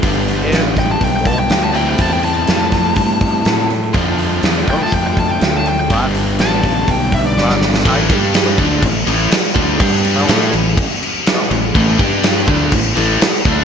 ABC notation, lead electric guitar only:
X:1
M:4/4
L:1/16
Q:1/4=123
K:Am
V:1 name="Lead electric guitar"
z6 g a g g a g g a g g | a g a12 z2 | z6 g a g g a g g a g g | z4 a4 g2 e d d2 z2 |
z16 | z16 | z16 |]